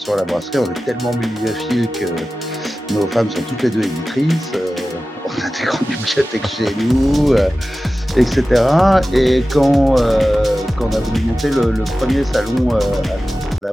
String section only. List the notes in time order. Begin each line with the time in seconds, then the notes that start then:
Already playing: D#2 D#3 A#3 F#4
6.90 D#3 D#4 F#4 A#4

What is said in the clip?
sur la brasserie, on est tellement bibliophiles que nos femmes sont toutes les deux éditrices, euh, on a des grandes bibliothèques chez nous, euh, etc. Et quand, quand, on a voulu monter le, premier salon à la